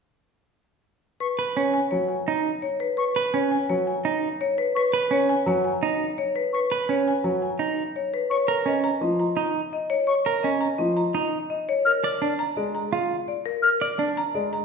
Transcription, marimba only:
1.20 1.44 B4 medium
1.56 1.79 C#5 soft
1.74 1.97 G#5 medium
1.91 2.15 C#5 medium
2.08 2.32 G#5 soft
2.62 2.86 C#5 medium
2.80 2.96 B4 medium
2.97 3.21 B4 medium
3.34 3.57 C#5 medium
3.52 3.75 G#5 medium
3.69 3.92 C#5 soft
3.87 4.10 G#5 medium
4.41 4.64 C#5 medium
4.58 4.75 B4 medium
4.76 4.99 B4 medium
5.12 5.35 C#5 medium
5.29 5.52 G#5 medium
5.48 5.70 C#5 medium
5.64 5.88 G#5 medium
6.18 6.41 C#5 medium
6.36 6.53 B4 medium
6.55 6.77 B4 medium
6.90 7.12 C#5 medium
7.08 7.30 G#5 medium
7.25 7.48 C#5 soft
7.42 7.65 G#5 soft
7.96 8.19 C#5 soft
8.14 8.36 B4 medium
8.31 8.54 C#5 medium
8.67 8.90 D#5 medium
8.84 9.07 A#5 medium
9.02 9.25 D#5 soft
9.20 9.43 A#5 soft
9.73 9.96 D#5 medium
9.90 10.06 C#5 medium
10.07 10.31 C#5 medium
10.43 10.67 D#5 medium
10.61 10.84 A#5 medium
10.78 11.02 D#5 medium
10.97 11.20 A#5 medium
11.50 11.73 D#5 medium
11.69 11.91 C#5 medium
11.87 12.09 A#4 medium
12.22 12.45 D5 medium
12.39 12.62 A#5 medium
12.57 12.80 D5 soft
12.75 12.98 A#5 medium
13.28 13.51 D5 medium
13.46 13.63 A#4 medium
13.64 13.87 A#4 medium
13.99 14.22 D5 medium
14.17 14.40 A#5 medium
14.35 14.58 D5 medium
14.53 14.64 A#5 medium

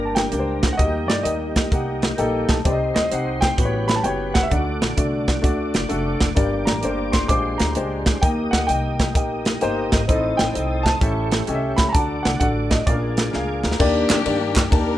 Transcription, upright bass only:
0.00 0.25 G1 medium
0.32 0.58 C#2 medium
0.64 0.77 D2 medium
0.79 1.09 D#2 medium
1.09 1.23 G2 medium
1.25 1.65 D#2 medium
1.72 2.12 C2 medium
2.19 2.45 A#1 medium
2.49 2.63 B1 medium
2.66 2.91 C2 medium
2.96 3.10 D2 medium
3.12 3.52 C2 medium
3.58 3.98 A1 loud
4.04 4.44 F#1 loud
4.52 4.77 D2 loud
4.81 4.95 A#1 medium
4.98 5.37 C2 medium
5.44 5.76 D2 medium
5.75 5.88 G1 medium
5.91 6.16 F1 medium
6.21 6.35 F#1 medium
6.37 6.63 G1 loud
6.67 6.81 A1 medium
6.83 7.23 G1 medium
7.29 7.55 A#1 medium
7.60 7.74 D2 medium
7.76 8.02 C#2 medium
8.07 8.21 D2 medium
8.23 8.49 D#2 loud
8.53 8.67 D2 medium
8.69 9.15 C2 medium
9.15 9.55 A#1 medium
9.63 9.88 G1 medium
9.93 10.07 G#1 medium
10.09 10.35 A1 medium
10.40 10.53 A#1 medium
10.56 10.95 C2 medium
11.01 11.41 A1 medium
11.48 11.74 C2 medium
11.79 11.92 C#2 medium
11.94 12.20 D2 medium
12.25 12.39 C2 medium
12.41 12.80 A1 medium
12.87 13.27 A#1 loud
13.35 13.60 C#2 medium
13.65 13.78 D2 medium
13.80 14.06 D#2 loud
14.10 14.24 F2 medium
14.26 14.65 G2 loud
14.72 14.97 D#2 loud

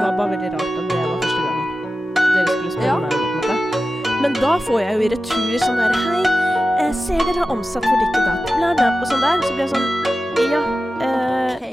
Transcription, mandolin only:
0.00 0.54 F#5 medium
0.59 0.88 C#5 medium
0.90 1.19 C#5 medium
1.22 1.82 B4 loud
2.16 2.46 F#5 loud
2.47 3.07 C#5 loud
3.11 3.40 B4 medium
3.42 3.72 A4 medium
3.72 4.02 C#5 medium
4.04 4.34 B4 medium
4.35 4.96 C#5 medium
5.30 5.60 E5 loud
5.61 5.92 F#5 medium
5.93 6.23 E5 medium
6.25 6.85 F#5 loud
7.20 7.80 C#6 loud
7.83 8.13 A5 medium
8.14 8.44 F#5 medium
8.47 8.76 A5 medium
8.78 9.07 F#5 medium
9.10 9.39 E5 loud
9.42 9.71 C#5 medium
9.74 10.03 E5 medium
10.05 10.34 C#5 loud
10.36 11.59 A#4 medium

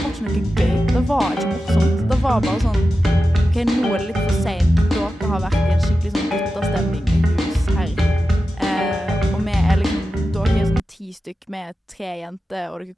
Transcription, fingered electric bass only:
0.28 0.41 D2 medium
0.45 0.55 G#1 medium
0.58 0.95 A1 loud
1.51 muted fingered electric bass stroke soft
1.68 1.79 E2 medium
2.00 2.10 A2 loud
2.30 2.41 A2 loud
2.60 2.71 F#1 medium
2.74 2.88 E1 medium
2.92 3.03 F#1 medium
3.05 3.42 E1 loud
3.97 muted fingered electric bass stroke soft
4.15 4.26 G#1 medium
4.29 4.42 B1 loud
4.61 4.74 E2 medium
5.22 5.35 D2 medium
5.39 5.49 G1 medium
5.52 5.89 E1 loud
6.45 muted fingered electric bass stroke soft
6.62 6.73 G#1 medium
6.76 6.89 B1 loud
7.07 7.20 E2 medium
7.69 7.82 D2 medium
7.84 7.99 G1 medium
7.99 8.36 E1 loud
8.91 muted fingered electric bass stroke soft
9.08 9.19 G#1 loud
9.23 9.36 B1 loud
9.53 9.67 E2 medium
10.14 10.28 D2 medium
10.32 10.42 G#1 medium
10.46 10.80 A1 medium

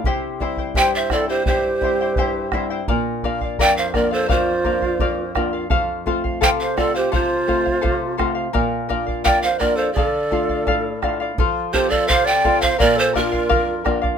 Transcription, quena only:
0.77 0.93 C5 medium
0.94 1.15 C5 medium
0.94 0.99 D5 medium
1.13 1.28 A4 medium
1.29 1.45 G4 medium
1.46 2.48 G4 medium
3.60 3.76 D5 medium
3.78 3.94 C5 medium
3.95 4.11 A#4 medium
4.12 4.28 A4 medium
4.30 5.32 F4 medium
6.42 6.48 C5 medium
6.61 6.77 C5 medium
6.79 6.95 A4 medium
6.97 7.12 G4 medium
7.15 8.16 F4 medium
9.25 9.42 D5 medium
9.44 9.61 C5 medium
9.60 9.77 A#4 medium
9.76 9.93 A4 medium
9.94 10.06 G#4 medium
10.06 10.97 A4 medium
11.73 11.92 G4 medium
11.90 12.10 A4 medium
12.09 12.26 C5 medium
12.25 12.63 D5 medium
12.61 12.79 C5 medium
12.80 12.97 A#4 medium
12.96 13.15 A4 medium
13.15 13.21 G4 medium
13.20 13.83 F4 medium

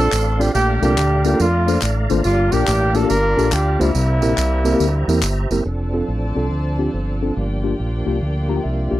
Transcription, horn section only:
0.00 0.51 C4 medium
0.00 0.51 D4 medium
0.00 0.37 A4 loud
0.40 0.54 G4 medium
0.55 0.82 D4 medium
0.55 0.81 G4 loud
0.83 1.40 D4 medium
0.83 1.22 G4 medium
1.25 1.39 G4 medium
1.40 2.08 A3 medium
1.40 2.08 D4 medium
1.40 1.83 F4 medium
2.25 2.52 A#3 medium
2.25 2.52 D4 medium
2.25 2.51 F4 loud
2.53 3.34 A#3 medium
2.53 3.09 D4 medium
2.53 2.95 G4 loud
2.95 3.10 A4 loud
3.09 3.91 D4 medium
3.09 3.91 F4 medium
3.09 3.49 A#4 loud
3.52 3.80 G4 loud
3.80 5.47 G3 medium
3.80 5.47 A#3 medium
3.80 5.50 E4 loud

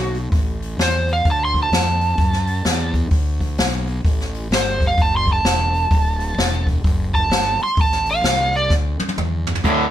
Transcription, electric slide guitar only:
0.00 0.17 F#4 loud
0.83 1.11 C5 loud
1.13 1.27 F5 medium
1.31 1.44 A5 medium
1.45 1.58 C6 medium
1.63 2.96 A5 medium
4.55 4.83 C5 medium
4.87 5.00 F5 medium
5.02 5.15 A5 medium
5.17 5.31 C6 medium
5.33 6.67 A5 loud
7.15 7.60 A5 loud
7.63 7.79 C6 medium
7.81 8.08 A5 medium
8.11 8.25 F5 loud
8.27 8.54 F5 medium
8.56 8.72 D5 loud

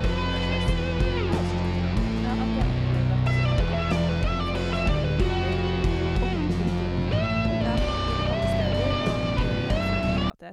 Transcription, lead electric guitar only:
0.04 1.29 B4 loud
3.27 3.45 E5 loud
3.45 3.60 D5 loud
3.60 3.73 B4 medium
3.74 3.91 E5 loud
3.91 4.09 D5 loud
4.09 4.23 B4 loud
4.24 4.39 E5 loud
4.39 4.55 D5 medium
4.56 4.71 B4 medium
4.73 4.88 E5 loud
4.89 5.04 D5 loud
5.04 5.19 B4 loud
5.20 6.45 F#4 loud
7.12 7.61 E5 medium
7.61 7.76 D5 medium
7.77 8.26 D5 loud
8.26 8.73 E5 medium
8.73 9.40 D5 medium
9.37 9.71 B4 medium
9.70 10.15 E5 loud
10.18 10.30 D5 medium

